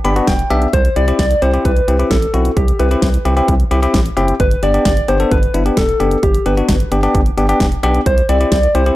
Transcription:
0.05 analog synth bass G1, tine electric piano B3 D4 G4 B5, closed hi-hat
0.16 tine electric piano B3 D4 F#4, closed hi-hat
0.27 analog synth bass E1, tine electric piano G5, kick, snare, closed hi-hat
0.39 closed hi-hat
0.50 analog synth bass B1, tine electric piano B3 D4 G4 E5, closed hi-hat
0.62 closed hi-hat
0.73 analog synth bass C2, soft synth lead C5, kick, closed hi-hat
0.85 closed hi-hat
0.96 analog synth bass C2, tine electric piano C4 E4 G4, soft synth lead D5, closed hi-hat
1.08 tine electric piano C4 E4 G4, closed hi-hat
1.19 analog synth bass C2, soft synth lead D5, kick, snare, closed hi-hat
1.31 closed hi-hat
1.42 analog synth bass C2, tine electric piano C4 E4 G4, soft synth lead C5, closed hi-hat
1.53 tine electric piano C4 E4 G4, closed hi-hat
1.65 analog synth bass C2, soft synth lead B4, kick, closed hi-hat
1.76 closed hi-hat
1.88 analog synth bass C2, tine electric piano C4 E4 G4, closed hi-hat
1.99 tine electric piano C4 E4 G4, closed hi-hat
2.11 analog synth bass A1, soft synth lead A4, kick, snare, closed hi-hat
2.22 closed hi-hat
2.34 analog synth bass B1, tine electric piano C4 E4 F#4, closed hi-hat
2.45 closed hi-hat
2.57 analog synth bass C2, soft synth lead G4, kick, closed hi-hat
2.68 closed hi-hat
2.80 analog synth bass C2, tine electric piano C4 E4 G4, soft synth lead B4, closed hi-hat
2.91 tine electric piano C4 E4 G4, closed hi-hat
3.02 analog synth bass C2, kick, snare, closed hi-hat
3.14 closed hi-hat
3.25 analog synth bass C2, tine electric piano C4 E4 G4, closed hi-hat
3.37 tine electric piano C4 E4 G4, closed hi-hat
3.48 analog synth bass C2, kick, closed hi-hat
3.60 closed hi-hat
3.71 analog synth bass C2, tine electric piano C4 E4 G4, closed hi-hat
3.83 tine electric piano C4 E4 G4, closed hi-hat
3.94 analog synth bass A1, kick, snare, closed hi-hat
4.06 closed hi-hat
4.17 analog synth bass F#1, tine electric piano C4 E4 G4, closed hi-hat
4.28 closed hi-hat
4.40 analog synth bass G1, soft synth lead B4, kick, closed hi-hat
4.51 closed hi-hat
4.63 analog synth bass G1, tine electric piano B3 D4 G4, soft synth lead D5, closed hi-hat
4.74 tine electric piano B3 D4 G4, closed hi-hat
4.85 analog synth bass G1, soft synth lead D5, kick, snare, closed hi-hat
4.97 closed hi-hat
5.08 analog synth bass G1, tine electric piano B3 D4 G4, soft synth lead C5, closed hi-hat
5.20 tine electric piano B3 D4 A4, closed hi-hat
5.31 analog synth bass G1, soft synth lead B4, kick, closed hi-hat
5.43 closed hi-hat
5.54 analog synth bass G1, tine electric piano B3 D4 E4, closed hi-hat
5.66 tine electric piano B3 D4 G4, closed hi-hat
5.77 analog synth bass E1, soft synth lead A4, kick, snare, closed hi-hat
5.89 closed hi-hat
6.00 analog synth bass F#1, tine electric piano B3 D4 G4, closed hi-hat
6.11 closed hi-hat
6.23 analog synth bass G1, soft synth lead G4, kick, closed hi-hat
6.34 closed hi-hat
6.46 analog synth bass G1, tine electric piano B3 D4 G4, soft synth lead B4, closed hi-hat
6.57 tine electric piano B3 D4 F#4, closed hi-hat
6.69 analog synth bass G1, kick, snare, closed hi-hat
6.80 closed hi-hat
6.92 analog synth bass G1, tine electric piano B3 D4 G4, closed hi-hat
7.03 tine electric piano B3 D4 G4, closed hi-hat
7.15 analog synth bass G1, kick, closed hi-hat
7.26 closed hi-hat
7.37 analog synth bass G1, tine electric piano B3 D4 G4, closed hi-hat
7.49 tine electric piano B3 D4 G4, closed hi-hat
7.60 analog synth bass E1, kick, snare, closed hi-hat
7.72 closed hi-hat
7.83 analog synth bass B1, tine electric piano B3 D4 G4, closed hi-hat
7.94 closed hi-hat
8.06 analog synth bass C2, soft synth lead C5, kick, closed hi-hat
8.18 closed hi-hat
8.29 analog synth bass C2, tine electric piano C4 E4 G4, soft synth lead D5, closed hi-hat
8.40 tine electric piano C4 E4 G4, closed hi-hat
8.52 analog synth bass C2, soft synth lead D5, kick, snare, closed hi-hat
8.63 closed hi-hat
8.75 analog synth bass C2, tine electric piano C4 E4 G4, soft synth lead C5, closed hi-hat
8.86 tine electric piano C4 E4 G4, closed hi-hat

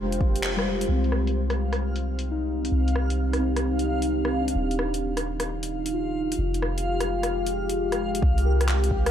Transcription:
Already playing: 808-style bass F1, synth keys G#3 D4, ambient pad F4 G4 C5
0.12 closed hi-hat
0.21 kick
0.36 closed hi-hat
0.43 clap
0.56 synth keys G3, cross-stick
0.81 closed hi-hat
0.88 808-style bass C2, ambient pad C4 D#4 G4, synth keys C4, synth texture F5
1.04 closed hi-hat
1.12 cross-stick
1.27 closed hi-hat
1.50 cross-stick, closed hi-hat
1.73 cross-stick, closed hi-hat
1.96 closed hi-hat
2.19 closed hi-hat
2.31 synth keys D#4
2.65 closed hi-hat
2.72 808-style bass C2
2.88 closed hi-hat
2.96 cross-stick
3.10 closed hi-hat
3.33 cross-stick, closed hi-hat
3.39 synth keys C4
3.57 cross-stick, closed hi-hat
3.79 closed hi-hat
3.84 synth keys D#4
4.02 closed hi-hat
4.25 cross-stick
4.40 synth keys D4
4.48 closed hi-hat
4.55 808-style bass D#1, ambient pad D#4 F4
4.71 closed hi-hat
4.79 cross-stick
4.94 closed hi-hat
5.17 cross-stick, closed hi-hat
5.40 cross-stick, closed hi-hat
5.63 closed hi-hat
5.86 closed hi-hat
5.93 synth keys F4
6.32 closed hi-hat
6.38 808-style bass F1, ambient pad G#3 G4
6.54 closed hi-hat
6.62 cross-stick
6.78 closed hi-hat
7.01 cross-stick, closed hi-hat
7.23 cross-stick, closed hi-hat
7.46 closed hi-hat
7.69 closed hi-hat
7.92 cross-stick, closed hi-hat
8.15 closed hi-hat
8.22 808-style bass C2, ambient pad D#3 C4 G4, synth texture G5, kick
8.38 closed hi-hat
8.45 synth keys A#4
8.61 cross-stick, closed hi-hat
8.68 clap
8.84 closed hi-hat
8.91 kick
9.06 cross-stick, closed hi-hat

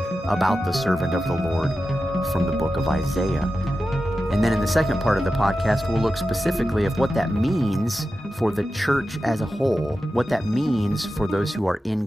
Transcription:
Already playing: synth drone F#1, analog synth lead C#5, synth texture D#6
0.11 analog synth bass F#3
0.23 analog synth bass F#2, analog synth lead F#5
0.36 analog synth bass F#3
0.49 analog synth bass A#3
0.61 analog synth bass F#2
0.74 analog synth bass C#3, analog synth lead E5
0.87 analog synth bass F#3
1.00 analog synth bass C#3
1.12 analog synth bass C#4
1.25 analog synth bass C#3
1.38 analog synth bass F#3
1.50 analog synth bass F#2, analog synth lead D#5
1.63 analog synth bass C#3
1.69 analog synth lead D#5
1.75 analog synth bass F#2, analog synth lead C#5
1.89 analog synth bass C#3
2.01 analog synth bass F#2
2.14 analog synth bass F#3
2.27 analog synth bass F#2
2.40 analog synth bass F#3
2.52 analog synth bass A#3
2.65 analog synth bass F#2
2.78 analog synth bass C#3
2.90 analog synth bass F#3
3.03 analog synth bass C#3
3.16 analog synth bass C#4
3.29 analog synth bass C#3
3.41 analog synth bass F#3
3.54 analog synth bass F#2
3.67 analog synth bass C#3
3.79 analog synth bass F#2, analog synth lead A#4
3.92 analog synth bass C#3
4.05 analog synth bass F#2
4.18 analog synth bass F#3
4.30 analog synth bass F#2, analog synth lead D#5
4.43 analog synth bass F#3
4.56 analog synth bass A#3
4.69 analog synth bass F#2
4.81 analog synth bass C#3, analog synth lead E5
4.94 analog synth bass F#3
5.07 analog synth bass C#3
5.19 analog synth bass C#4
5.32 analog synth bass C#3
5.45 analog synth bass F#3
5.57 analog synth bass F#2
5.70 analog synth bass C#3
5.83 analog synth bass F#2
5.95 analog synth bass C#3
6.08 analog synth bass F#2
6.21 analog synth bass F#3
6.34 analog synth bass F#2
6.46 analog synth bass F#3
6.59 analog synth bass A#3
6.72 analog synth bass F#2
6.84 analog synth bass C#3
6.97 analog synth bass F#3
7.10 analog synth bass E3
7.23 analog synth bass E3
7.35 analog synth bass F#2
7.48 analog synth bass C#3
7.61 analog synth bass C#3
7.73 analog synth bass C#3
7.86 analog synth bass G#2, synth texture D#6
7.99 analog synth bass D#3
8.11 analog synth bass G#2
8.24 analog synth bass G#3
8.37 analog synth bass G#2
8.50 analog synth bass G#3
8.62 analog synth bass B3
8.75 analog synth bass G#2
8.88 analog synth bass D#3
9.01 analog synth bass G#3
9.13 analog synth bass D#3
9.26 analog synth bass D#4
9.39 analog synth bass D#3
9.52 analog synth bass G#3
9.64 analog synth bass G#2
9.77 analog synth bass D#3
9.89 analog synth bass G#2
10.02 analog synth bass D#3
10.15 analog synth bass G#2
10.28 analog synth bass G#3
10.40 analog synth bass G#2
10.53 analog synth bass G#3
10.66 analog synth bass B3
10.78 analog synth bass G#2
10.91 analog synth bass D#3
11.04 analog synth bass G#3
11.16 analog synth bass D#3
11.29 analog synth bass D#4
11.42 analog synth bass D#3
11.55 analog synth bass G#3

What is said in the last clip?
about the servant of the Lord from the book of Isaiah. And then in the second part of the podcast, we'll look specifically of what that means for the church as a whole, what that means for those who are in